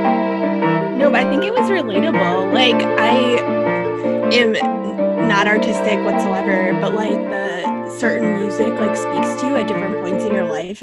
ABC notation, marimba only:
X:1
M:4/4
L:1/8
Q:1/4=158
K:Bblyd
V:1 name="Marimba"
g z d z G c z G | a z d z A c z A | a z d z A c z A | g z d z G c z G |
g z d z G c z G | a z d z A c z A | a z d z A c z A |]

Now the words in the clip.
No, but I think it was relatable. Like I am not artistic whatsoever, but like the certain music like speaks to you at different points in your life